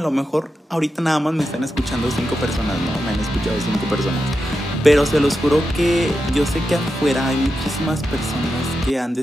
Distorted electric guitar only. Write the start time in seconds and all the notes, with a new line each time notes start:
1.77 D2 A2 D3
2.17 E2 B2 E3
2.57 D2 A2 D3
2.95 C3 G3 C4
3.14 C3 G3 C4
3.34 A#2 F3 A#3
3.73 C3 G3 C4
4.33 E2 B2 E3
4.52 G2 D3 G3
4.72 D2 A2
4.92 D2 A2 D3
5.31 E2 B2 E3
5.70 D2 A2 D3
6.08 C3 G3 C4
6.27 C3 G3 C4
6.48 A#2 F3 A#3
6.87 C3 G3 C4
7.46 E2 B2 E3
7.65 G2 D3 G3
7.85 D2 A2
8.04 D2 A2 D3
8.44 E2 B2 E3
8.82 D2 A2 D3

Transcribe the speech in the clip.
lo mejor ahorita nada más me están escuchando cinco personas, no, me han escuchado cinco personas, pero se los juro que yo sé que afuera hay muchísimas personas que han de